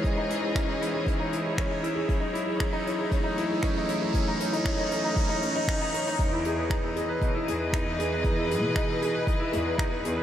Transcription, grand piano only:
X:1
M:4/4
L:1/16
Q:1/4=117
K:E
V:1 name="Grand piano"
C D E G C D E G C D E G C D E G | C D E G C D E G C D E G C D E G | C D C D C D C D C D C D C D C D | D E G B D E G B D E G B D E G B |
D E G B D E G B D E G B D E G B |]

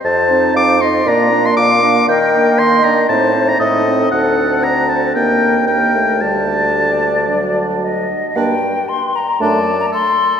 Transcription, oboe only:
X:1
M:4/4
L:1/16
Q:1/4=116
K:Dphr
V:1 name="Oboe"
a4 d'2 c'2 b3 c' d'4 | g4 c'2 b2 a3 b e4 | ^f4 b2 a2 g4 g4 | a12 z4 |
z8 d4 A4 |]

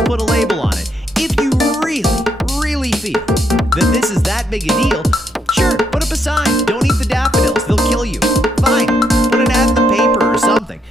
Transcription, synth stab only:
X:1
M:4/4
L:1/16
Q:"Swing 16ths" 1/4=136
K:Cm
V:1 name="Synth stab"
z2 [B,DEc] z8 z3 [B,DEd] z | z2 [F,=A,B,G] z8 z2 [F,A,B,G] z [F,A,B,G] | z2 [B,DEc] z6 z [B,DEc] z4 z | z2 [B,Dc] z6 z [B,Dc] z4 z |
z2 [B,DEc] z3 [B,DEc] z3 [B,DEc] z3 [B,DEc] z | [B,Dc] z [B,Dc] z [B,Dc] z [B,Dc] z [B,Dc] z [B,Dc] z [B,Dc] z [B,Dc] z |]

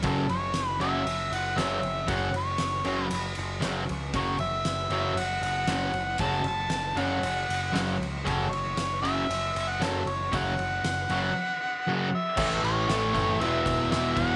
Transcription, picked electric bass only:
X:1
M:4/4
L:1/8
Q:1/4=117
K:F#m
V:1 name="Picked electric bass" clef=bass
F,,, F,,, F,,, F,,, F,,, F,,, F,,, F,,, | F,,, F,,, F,,, F,,, F,,, F,,, F,,, C,, | F,,, F,,, F,,, F,,, F,,, F,,, F,,, F,,, | F,,, F,,, F,,, F,,, F,,, F,,, F,,, C,, |
F,,, F,,, F,,, F,,, F,,, F,,, F,,, F,,, | F,,, F,,, F,,, F,,, z4 | A,,, A,,, A,,, F,,, E,,, E,,, E,,, E,,, |]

